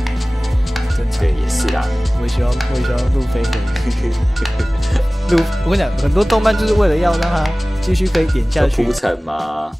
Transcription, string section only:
Already playing: B3 C4 A4
4.92 G3 D4 B4
8.60 D3 C4 D5

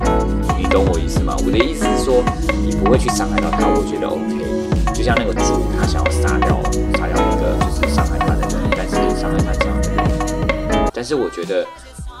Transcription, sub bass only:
Already playing: A1
0.50 C#2
1.09 E1
1.16 E1
1.53 E1
2.27 B1
2.72 G#1
2.94 F#1
3.31 F#1
4.72 G#1
5.09 G#1
5.83 D#2
6.28 B1
6.50 A1
6.87 A1
7.61 C#2
8.21 E1
8.28 E1
8.65 E1
9.39 B1
9.84 G#1
10.06 F#1
10.43 F#1

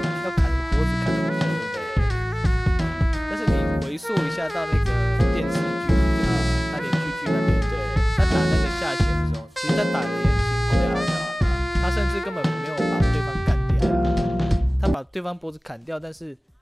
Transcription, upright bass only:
0.38 C2
0.72 B1
1.97 A1
2.66 E2
3.48 D#2
4.73 G#1
4.85 A#1
5.89 C2
6.23 B1
7.48 A1
8.18 E2
9.00 D#2
10.25 G#1
10.37 A#1
11.41 C2
11.75 C2
13.00 A#1
13.35 F2
13.48 C3
13.82 C2
14.17 B1
14.51 C2

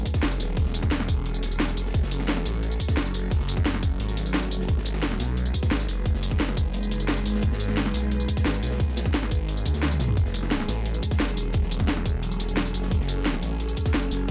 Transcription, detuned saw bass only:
0.23 F#1
0.40 E1
1.77 F#1
1.94 F#1
2.46 A1
2.97 F#1
3.14 F#1
3.66 F#1
4.00 G#1
4.48 G1
4.68 G#1
5.20 B1
5.71 G#1
5.88 F#1
7.26 G#1
7.43 G#1
7.94 B1
8.46 G#1
8.63 B1
9.14 G#1
9.66 D2
10.00 B1
10.17 F#1
10.68 A1
11.20 F#1
11.37 E1
12.74 F#1
12.91 F#1
13.43 A1
13.94 F#1
14.11 F#1

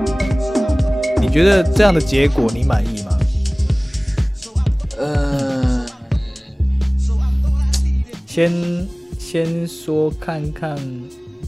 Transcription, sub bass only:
0.07 G1
0.20 G1
0.68 C2
1.17 C2
1.41 C2
1.65 C2
2.00 G1
2.14 G1
2.62 C2
3.10 C2
3.35 C2
3.59 C2
3.94 G1
4.07 G1
4.55 C2
6.60 C2

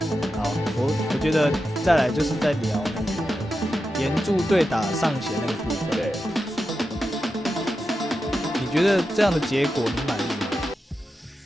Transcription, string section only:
Already playing: A2 E3 C4 A4
2.85 E2 E3 D4 G4
4.61 E4
6.36 D2 D3 A3 F4
9.86 G2 B3 G4

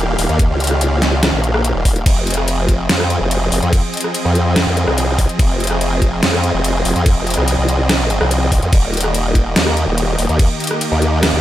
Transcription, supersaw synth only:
Already playing: D#3 A#3 G4 F5
2.06 F3 C4 G#4 D#5
8.73 D#3 A#3 G4

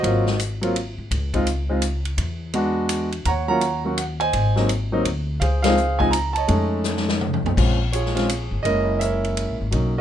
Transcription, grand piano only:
Already playing: F#4 C5 D#5
0.02 F#3 A#3 C4 F4
0.61 F#3 A#3 C4 F4
1.34 G#3 C4 D#4 F4
1.69 G#3 C4 D#4 F4
2.54 G#3 B3 D4 F#4
3.26 C#5 F#5 A#5
3.48 F#3 A#3 C#4 F4 C#5 F#5 A#5
3.85 F#3 A#3 C#4 F#4
3.98 F#5
4.20 C5 D#5 G#5
4.56 F#3 A#3 C4 D#4
4.92 F#3 A#3 C4 D#4
5.40 G#4 C5 F5
5.62 F3 G#3 C4 D#4 G#4 C5 F5
5.99 F3 G#3 C4 D#4 G#5
6.11 A#5
6.33 A5
6.37 C#5 D#5
6.48 G#3 A3 C#4 D#4
7.56 G#3 C4 C#4 F4
7.92 F4 G#4 C#5
8.15 G#3 C4 C#4 F4
8.63 G#3 A#3 C#4 E4 A#4 D#5
8.99 A#4 C#5 E5
9.71 F#3 A#3 C#4 D#4
9.98 F#4

